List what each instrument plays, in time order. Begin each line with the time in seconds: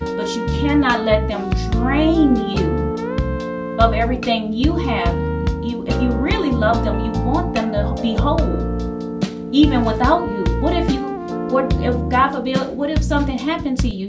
Already playing: tine electric piano F#3 C4 D#4 A#4, flugelhorn A#4
0.06 closed hi-hat
0.47 fingered electric bass D2, closed hi-hat
0.69 closed hi-hat
0.83 flugelhorn G#4
0.90 flugelhorn A4, muted fingered electric bass stroke, cross-stick, closed hi-hat
1.11 fingered electric bass C2
1.31 flugelhorn F#4, open hi-hat
1.51 fingered electric bass A1, kick, closed hi-hat
1.72 fingered electric bass A#1, tine electric piano F3 A#3 D4 A4, flugelhorn F4, kick, closed hi-hat
2.14 flugelhorn G4, closed hi-hat
2.35 cross-stick, closed hi-hat
2.54 fingered electric bass D2, tine electric piano F3 A#3 D4 A4, flugelhorn A4, cross-stick, closed hi-hat
2.78 closed hi-hat
2.97 flugelhorn C5, closed hi-hat
3.18 fingered electric bass C2, kick, closed hi-hat
3.40 closed hi-hat
3.81 fingered electric bass A#1, kick, closed hi-hat
4.01 closed hi-hat
4.23 cross-stick, closed hi-hat
4.63 fingered electric bass D2, flugelhorn A#4, kick, closed hi-hat
4.84 closed hi-hat
5.05 fingered electric bass D#2, tine electric piano F#3 C4 D#4 A#4, kick, closed hi-hat
5.47 kick, closed hi-hat
5.69 closed hi-hat
5.88 fingered electric bass C2, tine electric piano F#3 C4 D#4 A#4, cross-stick, closed hi-hat
6.11 closed hi-hat
6.31 tine electric piano C6, kick, closed hi-hat
6.51 fingered electric bass D#2, closed hi-hat
6.71 fingered electric bass A#1, tine electric piano F3 A#3 D4 A4 A#5, closed hi-hat
6.94 tine electric piano A5
7.14 fingered electric bass A1, tine electric piano G5, closed hi-hat
7.34 closed hi-hat
7.56 tine electric piano F5, muted fingered electric bass stroke, cross-stick, closed hi-hat
7.77 fingered electric bass C2, tine electric piano C5
7.97 tine electric piano D5 D#5, closed hi-hat
8.17 fingered electric bass A1, tine electric piano A#4, kick, closed hi-hat
8.38 fingered electric bass A#1, tine electric piano F3 A#3 D4 A4, kick, closed hi-hat
8.60 closed hi-hat
8.80 closed hi-hat
9.01 closed hi-hat
9.22 snare, closed hi-hat
9.63 fingered electric bass A1, flugelhorn A4, kick, open hi-hat
9.84 snare, closed hi-hat
10.04 flugelhorn A#4, kick, closed hi-hat
10.27 muted fingered electric bass stroke
10.46 fingered electric bass A#1, kick, closed hi-hat
10.61 flugelhorn A4
10.67 closed hi-hat
10.88 flugelhorn G4, snare, closed hi-hat
11.07 closed hi-hat
11.17 flugelhorn F4
11.28 tine electric piano F3 A#3 D4 A4, closed hi-hat
11.49 closed hi-hat
11.70 fingered electric bass D#2, tine electric piano F#3 C4 D#4 A#4, kick, closed hi-hat
11.92 closed hi-hat
12.13 closed hi-hat
12.33 closed hi-hat
12.54 snare, closed hi-hat
12.96 fingered electric bass A#1, kick, closed hi-hat
13.17 snare, closed hi-hat
13.38 closed hi-hat
13.58 muted fingered electric bass stroke, closed hi-hat
13.79 fingered electric bass A#1, kick, closed hi-hat